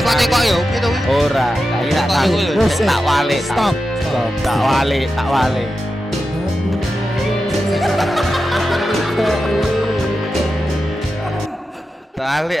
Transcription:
Already playing: picked electric bass C2, steel-string acoustic guitar C3 G3 C4 D4 G4, overdriven electric guitar G4, electric slide guitar C5
0.00 overdriven electric guitar C4 D4
0.14 overdriven electric guitar G3 C4 D4 G4, mid tom
0.31 overdriven electric guitar C4 D4 G4, mid tom
0.49 picked electric bass G2, overdriven electric guitar C3, steel-string acoustic guitar G3 C4 D4 G4, kick, mid tom
0.68 floor tom
0.84 overdriven electric guitar G3, steel-string acoustic guitar C4 D4 G4, floor tom
1.02 overdriven electric guitar C4 D4 G4, floor tom
1.20 picked electric bass A#1, steel-string acoustic guitar A#2 D3 F3 C4 D4 A#4, overdriven electric guitar A#3, kick, closed hi-hat
1.55 electric slide guitar D5, kick, closed hi-hat
1.90 picked electric bass F2, steel-string acoustic guitar F3 C4 D4 A#4, snare, closed hi-hat
2.24 steel-string acoustic guitar F3 C4 D4 A#4, closed hi-hat
2.60 picked electric bass F1, steel-string acoustic guitar F3 C4 F4 A4, kick, closed hi-hat
2.96 electric slide guitar E5, closed hi-hat
3.14 electric slide guitar D5
3.30 picked electric bass A1, steel-string acoustic guitar F3 C4 F4 A4, electric slide guitar A4, snare, closed hi-hat
3.65 picked electric bass A1, electric slide guitar C5, closed hi-hat
4.00 picked electric bass G#1, steel-string acoustic guitar G#2 D#3 G#3 C4 D#4 G#4, kick, closed hi-hat
4.37 kick, closed hi-hat
4.70 picked electric bass D#2, steel-string acoustic guitar G#3 C4 D#4 G#4, snare, closed hi-hat
5.06 steel-string acoustic guitar G#3 C4 D#4 G#4, closed hi-hat
5.41 picked electric bass G#1, steel-string acoustic guitar G#2 D#3 G#3 C4 D#4 G#4, kick, closed hi-hat
5.78 closed hi-hat
6.12 picked electric bass C2, steel-string acoustic guitar G#3 C4 D#4 G#4, snare, closed hi-hat
6.46 picked electric bass F2, steel-string acoustic guitar G#3 C4 D#4 G#4, closed hi-hat
6.83 picked electric bass A#1, steel-string acoustic guitar A#2 D3 F3 C4 D4 A#4, overdriven electric guitar A#3, kick, closed hi-hat
7.18 electric slide guitar D5, kick, closed hi-hat
7.52 picked electric bass G1, steel-string acoustic guitar F3 C4 D4 A#4, snare, closed hi-hat
7.88 steel-string acoustic guitar F3 C4 D4 A#4, closed hi-hat
8.23 picked electric bass F1, steel-string acoustic guitar F3 C4 F4 A4, kick, closed hi-hat
8.59 electric slide guitar E5, closed hi-hat
8.77 electric slide guitar D5
8.92 picked electric bass A1, steel-string acoustic guitar F3 C4 F4 A4, snare, closed hi-hat
8.96 electric slide guitar A4
9.27 picked electric bass D2, steel-string acoustic guitar C4 F4 A4, electric slide guitar C5, closed hi-hat
9.62 picked electric bass G#1, steel-string acoustic guitar G#2 D#3 G#3 C4 D#4 G#4, kick, closed hi-hat
9.99 kick, closed hi-hat
10.32 picked electric bass D#2, steel-string acoustic guitar G#3 C4 D#4 G#4, snare, closed hi-hat
10.67 steel-string acoustic guitar G#3 C4 D#4 G#4, closed hi-hat
11.01 picked electric bass G#1, steel-string acoustic guitar G#2 D#3 G#3 C4 D#4 G#4, kick, closed hi-hat
11.39 closed hi-hat

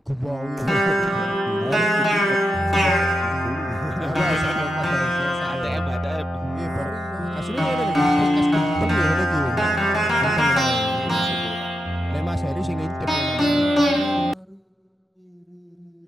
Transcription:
0.22 tanpura C3
0.68 sitar G3
0.98 tanpura F3
1.72 tanpura F3, sitar G#3
2.04 sitar G#3
2.19 sitar G3
2.53 tanpura F2
2.73 sitar F#3
2.93 sitar F3
3.31 tanpura C3
4.09 tanpura F3
4.15 sitar D#3
4.83 sitar F3
4.87 tanpura F3
5.65 tanpura F2
6.42 tanpura C3
7.18 tanpura F3
7.58 sitar D#3
7.95 sitar D3, tanpura F3
8.52 sitar D#3
8.74 tanpura F2
8.89 sitar F3
9.51 tanpura C3
9.57 sitar G#3
9.77 sitar G3
9.95 sitar G#3
10.09 sitar A#3
10.23 sitar G#3
10.29 tanpura F3
10.38 sitar A#3
10.56 sitar C4
11.06 tanpura F3, sitar A#3
11.85 tanpura F2
12.62 tanpura C3
13.07 sitar D#4
13.39 tanpura F3, sitar D4
13.76 sitar C#4
13.95 sitar C4
14.17 tanpura F3

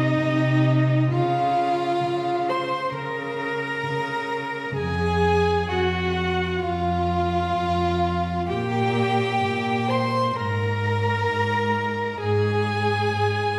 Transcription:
Already playing: violin D#4 D#5, viola D#4
0.19 cello C3
1.10 cello C#3, violin F4 F5, viola F4
2.05 cello C#3
2.49 viola C5, violin C5 C6
2.93 cello C#3, viola A#4, violin A#4 A#5
3.86 cello C#3
4.76 cello F2, viola G#4, violin G#4 G#5
5.69 cello F2, violin F#4 F#5, viola F#4
6.60 cello F2, violin F4 F5, viola F4
7.54 cello F2
8.49 cello A#2, violin G4 G5, viola G4
9.44 cello A#2
9.88 violin C5 C6, viola C5
10.34 cello G#2, violin A#4 A#5, viola A#4
11.28 cello G#2
12.19 cello G#2, viola G#4, violin G#4 G#5
13.13 cello G#2

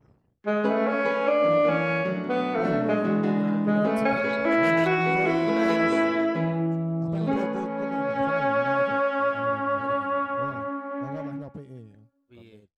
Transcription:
0.47 tenor saxophone G#3
0.64 nylon-string guitar A3 C#4 G#4 B4
0.69 tenor saxophone A3
0.87 tenor saxophone C#4
1.05 nylon-string guitar C#4 G#4 B4
1.27 tenor saxophone D4
1.44 nylon-string guitar F#2 E3 A#3 D4
1.64 nylon-string guitar E3 A#3, tenor saxophone C#4
2.05 nylon-string guitar F#3 A3 D4
2.24 nylon-string guitar B2
2.29 tenor saxophone B3
2.55 tenor saxophone A3
2.64 nylon-string guitar F#3 A3 D4
2.89 tenor saxophone G#3
3.04 nylon-string guitar E3 G#3 D4 F#4
3.23 nylon-string guitar G#3 D4 F#4
3.66 tenor saxophone G#3
3.84 nylon-string guitar A3 C#4 G#4 B4, tenor saxophone A3
4.05 tenor saxophone C#4
4.24 nylon-string guitar C#4 G#4 B4
4.45 tenor saxophone E4
4.64 nylon-string guitar E3
4.86 tenor saxophone F#4
5.06 nylon-string guitar C#4 G#4 B4
5.26 tenor saxophone E4
5.47 nylon-string guitar A3 C#4 G#4 B4
5.69 nylon-string guitar C#4 G#4 B4
5.92 nylon-string guitar C#4 G#4 B4
6.35 nylon-string guitar E3 C#4 G#4 B4
7.21 nylon-string guitar A3
7.27 tenor saxophone C#4, nylon-string guitar C#4
7.31 nylon-string guitar G#4
7.36 nylon-string guitar B4

